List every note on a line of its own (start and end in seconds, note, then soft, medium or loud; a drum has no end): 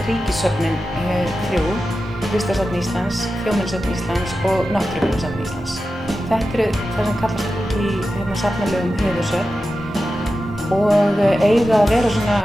0.00 0.20 G#1 medium
0.00 0.27 G#2 medium
0.00 0.27 D#3 medium
0.00 0.28 G#3 medium
0.00 0.28 C4 medium
0.00 0.28 D#4 medium
0.00 0.28 G#4 medium
0.27 0.52 G#1 medium
0.27 0.60 G#2 medium
0.27 0.60 D#3 medium
0.27 0.61 G#3 medium
0.27 0.61 C4 medium
0.27 0.61 D#4 medium
0.27 0.61 G#4 medium
0.27 kick medium
0.27 closed hi-hat medium
0.59 0.83 G#1 medium
0.59 0.92 G#2 medium
0.59 0.93 D#3 medium
0.59 0.93 G#3 medium
0.59 0.93 C4 medium
0.59 0.93 D#4 medium
0.59 0.93 G#4 medium
0.59 closed hi-hat medium
0.91 1.16 G#1 medium
0.91 1.24 G#2 medium
0.91 1.25 D#3 medium
0.91 1.25 G#3 medium
0.91 1.26 C4 medium
0.91 1.26 D#4 loud
0.91 1.26 G#4 medium
0.91 high tom soft
1.23 1.48 G#1 medium
1.23 1.56 G#2 medium
1.23 1.56 D#3 medium
1.23 1.56 G#3 medium
1.23 1.57 C4 medium
1.23 1.57 G#4 medium
1.23 snare medium
1.27 1.57 D#4 medium
1.42 snare medium
1.56 1.85 A#1 medium
1.56 1.88 A#2 medium
1.56 3.82 D3 medium
1.56 1.88 F3 medium
1.56 1.89 A#3 medium
1.56 3.83 D4 medium
1.56 2.24 F4 medium
1.56 3.83 F4 medium
1.56 kick loud
1.56 crash medium
1.88 2.17 A#1 medium
1.88 2.19 A#2 medium
1.88 2.19 F3 medium
1.88 closed hi-hat soft
2.21 2.49 G1 medium
2.21 2.52 A#2 medium
2.21 2.53 F3 medium
2.21 2.53 A#3 medium
2.21 2.89 A4 medium
2.21 snare medium
2.21 closed hi-hat medium
2.54 2.82 A#1 medium
2.54 2.83 A#2 medium
2.54 2.84 F3 medium
2.54 kick medium
2.54 snare soft
2.54 closed hi-hat medium
2.72 snare soft
2.85 3.41 A#1 medium
2.85 3.16 A#2 medium
2.85 3.16 F3 medium
2.85 3.51 A#4 medium
2.85 closed hi-hat medium
3.19 3.49 A#2 medium
3.19 3.50 F3 medium
3.19 3.50 A#3 loud
3.19 closed hi-hat medium
3.51 3.79 A#1 medium
3.51 3.81 A#2 medium
3.51 3.81 F3 medium
3.51 4.18 A#4 medium
3.51 snare medium
3.51 closed hi-hat medium
3.83 4.11 A#1 medium
3.83 4.13 A#2 medium
3.83 4.15 D3 medium
3.83 4.13 F3 medium
3.83 4.15 A#3 medium
3.83 4.14 D4 medium
3.83 4.17 F4 medium
3.83 kick medium
3.83 closed hi-hat medium
4.15 4.43 F1 medium
4.15 4.47 F2 medium
4.15 4.47 C3 medium
4.15 4.47 F3 medium
4.15 6.40 A3 medium
4.15 6.41 C4 medium
4.15 6.41 F4 medium
4.15 4.83 C5 medium
4.15 kick medium
4.15 closed hi-hat medium
4.48 4.76 F1 medium
4.48 4.78 F2 medium
4.48 4.78 C3 medium
4.48 closed hi-hat medium
4.80 5.36 F1 medium
4.80 5.10 F2 medium
4.80 5.11 C3 medium
4.80 5.11 F3 loud
4.80 5.48 A4 medium
4.80 snare loud
4.80 closed hi-hat medium
5.12 5.42 F2 medium
5.12 5.42 C3 medium
5.12 kick medium
5.12 closed hi-hat medium
5.44 5.72 F1 medium
5.44 5.74 F2 medium
5.44 5.74 C3 medium
5.44 6.39 F4 medium
5.44 closed hi-hat medium
5.76 6.07 F2 medium
5.76 6.05 F2 medium
5.76 6.07 C3 medium
5.76 6.08 F3 loud
5.76 closed hi-hat medium
6.08 6.37 F1 medium
6.08 6.38 F2 medium
6.08 6.39 C3 medium
6.08 snare loud
6.08 closed hi-hat medium
6.41 6.73 F1 medium
6.41 6.71 F2 medium
6.41 6.71 C3 medium
6.41 6.74 F3 medium
6.41 6.73 A3 medium
6.41 6.72 C4 medium
6.41 6.76 F4 medium
6.41 kick medium
6.41 closed hi-hat medium
6.73 7.01 A#1 medium
6.73 7.04 A#2 medium
6.73 8.97 D3 medium
6.73 7.04 F3 medium
6.73 7.05 A#3 medium
6.73 8.98 D4 loud
6.73 9.01 F4 medium
6.73 7.42 F4 medium
6.73 kick loud
6.73 closed hi-hat medium
7.05 7.33 A#1 medium
7.05 7.35 A#2 medium
7.05 7.35 F3 medium
7.05 closed hi-hat medium
7.37 7.65 G1 medium
7.37 7.69 A#2 medium
7.37 7.69 F3 medium
7.37 7.69 A#3 loud
7.37 8.05 A4 loud
7.37 snare loud
7.37 closed hi-hat medium
7.70 7.98 A#1 medium
7.70 8.00 A#2 medium
7.70 8.00 F3 medium
7.70 kick medium
7.70 closed hi-hat medium
7.88 snare soft
8.01 8.57 A#1 medium
8.01 8.32 A#2 medium
8.01 8.32 F3 medium
8.01 8.64 A#4 medium
8.01 closed hi-hat medium
8.34 8.65 A#2 medium
8.34 8.65 F3 loud
8.34 8.65 A#3 loud
8.34 closed hi-hat medium
8.52 snare soft
8.66 8.94 F2 medium
8.66 8.95 A#2 medium
8.66 8.96 F3 medium
8.66 9.32 A#4 medium
8.66 snare loud
8.66 closed hi-hat medium
8.98 9.26 D#2 medium
8.98 9.28 D#3 medium
8.98 9.29 F3 loud
8.98 9.29 A#3 loud
8.98 11.22 D#4 medium
8.98 11.23 F4 medium
8.98 kick medium
8.98 closed hi-hat medium
9.29 9.58 D#2 medium
9.29 9.60 D#3 medium
9.29 9.61 F3 medium
9.29 9.61 A#3 medium
9.29 11.51 F4 medium
9.29 closed hi-hat medium
9.63 9.90 D#2 medium
9.63 9.92 D#3 medium
9.63 9.92 F3 medium
9.63 closed hi-hat medium
9.94 10.49 D#2 medium
9.94 10.26 D#3 medium
9.94 10.26 F3 loud
9.94 10.26 A#3 loud
9.94 snare loud
9.94 closed hi-hat medium
10.26 10.56 D#3 medium
10.26 10.56 F3 medium
10.26 kick medium
10.26 closed hi-hat medium
10.58 10.86 D#2 medium
10.58 10.88 D#3 medium
10.58 10.89 F3 medium
10.58 closed hi-hat medium
10.90 11.18 D#3 medium
10.90 11.21 D#3 medium
10.90 11.21 F3 loud
10.90 11.22 A#3 loud
10.90 closed hi-hat medium
11.23 11.51 D#2 medium
11.23 11.52 D#3 medium
11.23 11.52 F3 medium
11.23 11.54 A#3 medium
11.23 11.89 D#4 medium
11.23 11.54 D#4 medium
11.23 11.55 F4 medium
11.23 high tom medium
11.39 snare medium
11.54 11.82 D#2 medium
11.54 11.84 D#3 medium
11.54 11.84 F3 medium
11.54 snare medium
11.72 snare medium
11.85 12.14 A#1 medium
11.85 12.42 A#2 medium
11.85 12.42 F3 medium
11.85 12.42 A#3 medium
11.85 12.42 D4 medium
11.85 12.42 F4 loud
11.85 12.42 F4 medium
11.85 kick loud
11.85 crash loud
11.85 shaker loud
12.17 12.42 A#1 medium
12.17 12.42 F4 medium
12.17 shaker medium